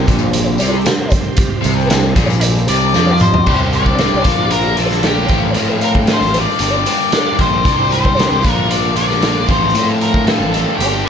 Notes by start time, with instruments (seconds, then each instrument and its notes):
Already playing: string machine C3 G3 G4 C5
0.06 picked electric bass A#1, overdriven electric guitar A#2, kick, closed hi-hat, tambourine
0.19 tambourine
0.33 closed hi-hat
0.58 picked electric bass C2, overdriven electric guitar C3, closed hi-hat, tambourine
0.86 snare, closed hi-hat, tambourine
0.98 tambourine
1.10 kick, closed hi-hat, tambourine
1.24 tambourine
1.37 kick, closed hi-hat, tambourine
1.62 picked electric bass C2, overdriven electric guitar C3, closed hi-hat, tambourine
1.78 tambourine
1.90 snare, closed hi-hat, tambourine
2.16 picked electric bass A#1, overdriven electric guitar A#2, kick, closed hi-hat, tambourine
2.30 tambourine
2.41 closed hi-hat
2.68 picked electric bass C2, overdriven electric guitar C3, lead electric guitar D5, closed hi-hat, tambourine
2.81 tambourine
2.94 picked electric bass F2, overdriven electric guitar F3, snare, tambourine
3.07 tambourine
3.20 lead electric guitar C5, mid tom, tambourine
3.33 floor tom, tambourine
3.46 picked electric bass C2, overdriven electric guitar C3 G3 C4 D4 G4, string machine G4 C5 D5 C6, lead electric guitar C5, kick, crash
3.72 overdriven electric guitar C4 D4 G4, lead electric guitar D5, closed hi-hat
3.86 kick
3.98 overdriven electric guitar G3 C4 D4 G4, snare, closed hi-hat
4.14 picked electric bass C2
4.24 picked electric bass A#1, overdriven electric guitar A#2 D3 A#3 D4 F4, string machine A#4 F5 D6, kick, closed hi-hat
4.51 overdriven electric guitar D3 A#3 D4 F4, lead electric guitar A#4, closed hi-hat
4.77 picked electric bass A#1, overdriven electric guitar A#3 D4 F4, lead electric guitar A4, closed hi-hat
4.91 snare
5.03 overdriven electric guitar A#2 D3 A#3 D4 F4, lead electric guitar G4, snare, closed hi-hat
5.27 picked electric bass A1, overdriven electric guitar F3 A3 C4 F4, string machine A4 G5 C6, kick, closed hi-hat
5.32 overdriven electric guitar A2
5.54 overdriven electric guitar A2 F3 A3 C4 F4, picked electric bass A2, closed hi-hat
5.81 overdriven electric guitar A3 C4 F4, lead electric guitar A#4, closed hi-hat
5.95 kick
6.07 overdriven electric guitar F3 A3 C4 F4, snare, closed hi-hat
6.13 lead electric guitar C5
6.21 picked electric bass A1
6.34 overdriven electric guitar A2 F3 A3 C4 F4, closed hi-hat
6.40 lead electric guitar D5
6.59 picked electric bass G1, overdriven electric guitar G2 D3 G3 A#3 D4 G4, string machine A#4 D6, lead electric guitar D5, closed hi-hat
6.85 overdriven electric guitar G3 A#3 D4 G4, lead electric guitar D5, closed hi-hat
7.12 overdriven electric guitar G2 D3 G3 A#3 D4 G4, snare, closed hi-hat
7.38 picked electric bass A#1, overdriven electric guitar G3 A#3 D4 G4, lead electric guitar C5, kick, closed hi-hat
7.64 picked electric bass C2, overdriven electric guitar C3 G3 C4 D4 G4, string machine C5 D5, kick, closed hi-hat
7.90 overdriven electric guitar C4 D4 G4, lead electric guitar C5, closed hi-hat
8.05 kick
8.16 overdriven electric guitar G3 C4 D4 G4, snare, closed hi-hat
8.31 picked electric bass C2
8.41 overdriven electric guitar A#2 D3 A#3 D4 F4, string machine A#4 D5 F5, kick
8.45 picked electric bass A#1, closed hi-hat
8.51 lead electric guitar A#4
8.68 overdriven electric guitar D3 A#3 D4 F4, lead electric guitar D5, closed hi-hat
8.96 picked electric bass A#1, overdriven electric guitar A#3 D4 F4, lead electric guitar D5, closed hi-hat
9.11 snare
9.22 overdriven electric guitar A#2 D3 A#3 D4 F4, snare, closed hi-hat
9.46 picked electric bass A1, overdriven electric guitar A2 F3 A3 C4 F4, string machine A4 G5 C6, kick, closed hi-hat
9.50 lead electric guitar C5
9.74 overdriven electric guitar A2 F3 A3 C4 F4, picked electric bass A2, lead electric guitar C5, closed hi-hat
10.00 overdriven electric guitar A3 C4 F4, lead electric guitar A#4, closed hi-hat
10.14 kick
10.27 overdriven electric guitar F3 A3 C4 F4, lead electric guitar A4, snare, closed hi-hat
10.40 picked electric bass A1
10.53 overdriven electric guitar A2 F3 A3 C4 F4, lead electric guitar A4, closed hi-hat
10.77 picked electric bass G1, overdriven electric guitar G2 D3 G3, lead electric guitar G4, string machine A#4 D6, closed hi-hat
10.82 overdriven electric guitar A#3 D4 G4
11.05 lead electric guitar D5